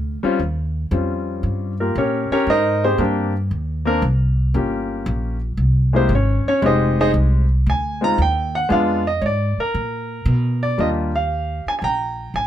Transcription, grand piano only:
0.23 G3 C4 C#4 F4
0.91 G3 C4 C#4 F4
1.80 A#3 F4 G4 A#4
1.98 C#4 G4 A#4 C#5
2.32 C#4 G4 A#4 C#5
2.50 D#4 A#4 C5 D#5
2.84 C4 G4 G#4 C5
2.98 A#3 C4 D4 G4
3.85 A#3 C4 D4 A#4
4.54 A#3 C#4 F4 G4
5.93 G#3 A#3 C4 E4 G4 G#4 C5
6.15 C#4 C#5
6.48 C#4 C#5
6.62 G#3 C4 D#4 G4 D#5
6.66 D#4 G#4 C5
7.01 D#4 G#4 C5 D#5
7.70 G#5
8.01 G#3 C4 D#4 F4 A#5
8.22 G5
8.55 F#5
8.69 G#3 B3 D4 F4 F5
9.07 D#5
9.21 C#5
9.26 D5
9.60 A#4
10.63 D5
10.78 G3 A#3 D4 F4 G4 D#5
11.16 F5
11.68 G#5
11.79 G#5
11.84 G5 A#5
12.36 G#5

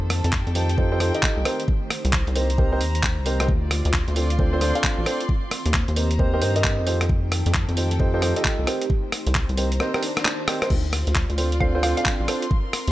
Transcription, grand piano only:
0.55 D#4 F4 G4 A4 C5
0.78 D#4 F4 G4 A4 C5
0.92 D#4 F4 G4 A4 C5
1.00 D#4 F4 G4 A4 C5
1.14 D#4 F4 G4 A4 D#5
1.45 C4 D#4 G4 A#4 C5
2.36 C4 D#4 G4 A#4 C5
2.58 C4 D#4 G4 A#4 C5
2.72 C4 D#4 G4 A#4 C5
3.26 C4 D#4 G4 A#4 C5
3.40 C4 D#4 G4 A#4 C5
4.16 C4 D4 F4 A4 C5
4.39 C4 D4 F4 A4 C5
4.53 C4 D4 F4 A4 C5
4.61 C4 D4 F4 A4 C5
4.75 C4 D4 F4 A4 F5
5.06 C4 D4 F4 A4 C5
5.96 C4 D#4 G4 A#4 C5
6.19 C4 D#4 G4 A#4 C5
6.33 C4 D#4 G4 A#4 C5
6.42 C4 D#4 G4 A#4 C5
6.56 C4 D#4 G4 A#4 D#5
6.87 D#4 F4 G4 A4 C5
7.77 D#4 F4 G4 A4 C5
8.00 D#4 F4 G4 A4 C5
8.14 D#4 F4 G4 A4 C5
8.22 D#4 F4 G4 A4 C5
8.36 D#4 F4 G4 A4 D#5
8.67 C4 D#4 G4 A#4 C5
9.57 C4 D#4 G4 A#4 C5
9.80 C4 D#4 G4 A#4 C5
9.94 C4 D#4 G4 A#4 C5
10.48 C4 D#4 G4 A#4 C5
10.62 C4 D#4 G4 A#4 C5
11.38 C4 D4 F4 A4 C5
11.60 C4 D4 F4 A4 C5
11.75 C4 D4 F4 A4 C5
11.83 C4 D4 F4 A4 C5
11.97 C4 D4 F4 A4 F5
12.28 C4 D4 F4 A4 C5

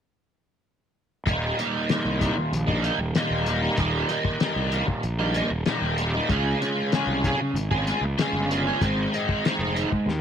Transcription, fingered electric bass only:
1.26 D#1
2.05 C2
2.52 A#1
2.98 D#1
3.30 D#1
3.78 D#1
4.56 C2
5.04 A#1
5.51 D#1
5.82 D#1
6.29 C#2
7.07 C2
7.54 G#1
8.01 C#2
8.33 G1
8.81 G#1
9.59 F1
10.06 D#2

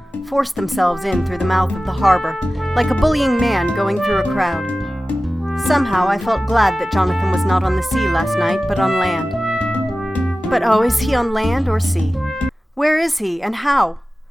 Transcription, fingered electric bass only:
1.13 F1
1.41 F2
1.85 C2
2.42 F1
2.55 F1
3.11 A#1
3.39 C2
3.68 A2
4.12 A1
4.25 C3
4.52 G2
4.80 C2
5.24 E2
5.64 F2
5.93 F3
6.36 C2
6.93 F2
7.07 F2
7.64 C#2
7.92 C2
8.20 A2
8.63 A1
8.76 C3
9.04 G2
9.33 A#2
9.61 A2
9.89 G2
10.16 F2
10.44 F3
10.88 C2
11.44 F2
11.57 F2
12.13 D2
12.42 C2

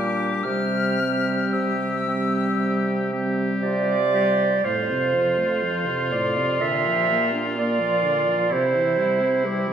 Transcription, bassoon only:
Already playing: A#2
0.45 C3
1.53 C3
2.59 C3
3.62 C3
4.65 F2
6.59 A#2
8.52 C3

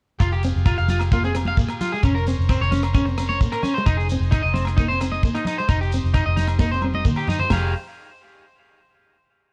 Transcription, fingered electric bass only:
0.20 F1
0.56 F1
0.79 F1
2.04 F1
2.38 F1
2.61 F1
3.86 F1
4.20 F1
4.44 F1
5.69 F1
6.04 F1
6.26 F1
7.51 F1

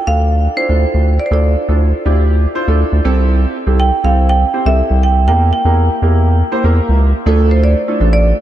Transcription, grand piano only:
0.07 D4 F4 A4
0.56 D4 E4 F4 A4
0.69 D4 E4 F4 A4
1.31 D4 E4 F4 A4
1.68 D4 E4 F4 A4
2.06 D4 E4 F4 G4
2.55 D4 E4 F4 C5
2.68 D4 E4 F4 A4
3.05 C4 E4 G4 A4
3.67 C4 E4 G4 A4
4.04 C4 E4 G4 A4
4.53 C4 E4 G4 C5
4.66 C4 E4 G4 A4
5.28 A#3 E4 G4 A#4
5.65 A#3 E4 G4 A#4
6.02 A#3 E4 G4 A#4
6.52 A#3 E4 G4 C5
6.64 A#3 E4 G4 A#4
7.26 A3 D4 E4 F4 A4
7.88 A3 D4 E4 F4 A4
8.00 A3 D4 F4 A4

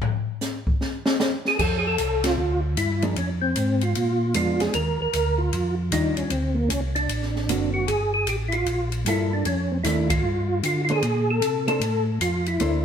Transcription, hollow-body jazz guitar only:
3.03 F3 A#3 D#4 G#4
4.35 G#3 B3 D4
5.92 D#3 G3 D4 F4
7.49 D3 A#3 C4 F#4
9.07 G3 A#3 F4 A4
9.85 D#3 A3 D4
10.90 A#3 D4 A4 C5
11.68 A#3 D4 A4 C5
12.60 A#3 D4 A4 C5

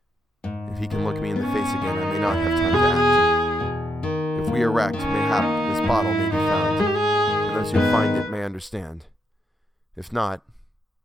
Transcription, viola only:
1.41 C#4
1.87 D#4
2.30 E4
2.73 G#4
2.96 G#4
4.99 C#4
5.42 D#4
5.87 E4
6.35 D#4
6.79 G#4
6.86 G4
6.95 G#4
7.75 B4

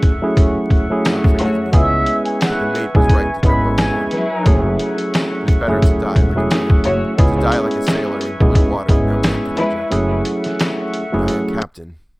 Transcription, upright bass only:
1.74 C#2
2.95 B1
3.30 muted upright bass stroke
3.43 G#1
4.46 F#1
5.68 F#1
6.02 muted upright bass stroke
6.16 E1
6.85 F#1
7.19 C#2
8.41 B1
8.75 muted upright bass stroke
8.89 G#1
9.92 F#1
11.14 F#1
11.48 muted upright bass stroke

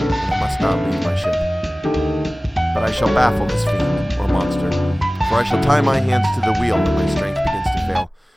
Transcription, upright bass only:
0.10 B1
0.40 C#2
0.50 B1
0.60 A1
0.71 E2
1.02 F#2
1.22 muted upright bass stroke
1.33 F2
1.63 D#2
1.83 muted upright bass stroke
1.94 D2
2.25 C2
2.56 E2
2.87 B1
3.16 G1
3.48 A1
3.79 C#2
3.88 B1
3.98 G#1
4.09 B1
4.40 C#2
4.71 F2
5.01 F#2
5.32 G2
5.62 A2
5.93 G2
6.24 F#2
6.54 E2
6.85 D2
7.16 C#2
7.46 B1
7.77 E1

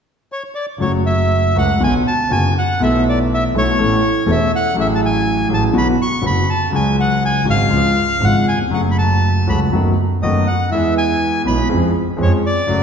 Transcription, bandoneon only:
0.32 C#5
0.55 D5
0.81 C#5
1.06 E5
1.58 F#5
1.84 G#5
2.08 A5
2.32 G#5
2.58 F#5
2.83 E5
3.09 D5
3.34 E5
3.58 C#5
4.31 E5
4.56 F#5
4.80 E5
4.95 A5
5.05 G#5
5.54 A5
5.78 B5
6.02 C#6
6.26 B5
6.50 A5
6.75 G#5
7.00 F#5
7.25 G#5
7.50 F5
8.24 F#5
8.48 G#5
8.74 F#5
8.91 B5
8.98 A5
9.49 B5
10.22 D#5
10.47 F#5
10.72 E5
10.98 G#5
11.47 B5
12.22 C#5
12.46 D5

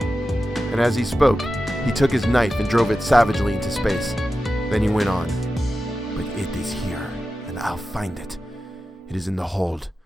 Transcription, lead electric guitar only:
Already playing: B4
1.40 E5
2.23 C#5
2.51 D5
3.34 C#5
3.76 B4
3.90 C#5
4.18 C#5
4.46 B4

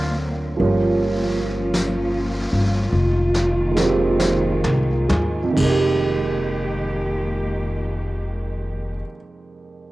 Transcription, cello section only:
Already playing: D3 A#3 C4
0.59 F3 A#3 C#4 F4
2.95 D#3 G#3 A#3
5.56 D#3 G#3 A#3 G4

